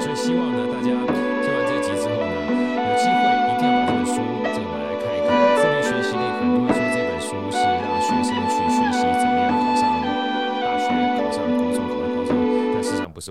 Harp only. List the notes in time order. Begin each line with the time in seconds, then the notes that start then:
Already playing: B3 D4 F#4 A4
0.24 B3
0.52 F#4
0.80 B3
1.08 B3
1.36 A4
1.64 D4
1.92 F#4
2.48 B3
2.76 A4
3.03 B3
3.31 F#4
3.60 B3
3.88 B3
4.16 A4
4.44 D4
4.72 F#4
5.28 B3
5.57 A4
5.85 B3
6.14 F#4
6.42 B3
6.69 B3
6.98 A4
7.26 D4
7.54 F#4
8.10 B3
8.38 A4
8.66 B3
8.94 F#4
9.22 B3
9.50 B3
9.78 A4
10.06 D4
10.34 F#4
10.90 B3
11.18 A4
11.46 B3
11.74 F#4
12.02 B3
12.31 B3
12.59 A4
12.87 D4